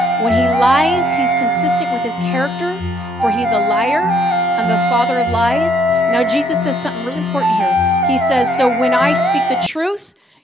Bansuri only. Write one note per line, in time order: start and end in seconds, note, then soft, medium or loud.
0.00 0.29 F5 medium
0.28 0.55 E5 medium
0.53 0.79 G5 medium
0.78 2.45 F5 medium
3.20 3.46 G5 medium
3.44 3.85 F5 medium
3.83 4.11 A5 medium
4.10 4.33 G5 medium
4.31 5.51 F5 medium
5.49 6.58 E5 medium
7.41 7.61 A5 medium
7.60 8.05 G5 medium
8.03 8.22 F5 medium
8.21 8.34 E5 medium
8.33 8.46 G5 medium
8.45 8.58 F5 medium
8.56 8.70 G5 medium
8.68 8.83 F5 medium
8.82 9.21 E5 medium
9.19 9.45 G5 medium
9.44 9.66 F5 medium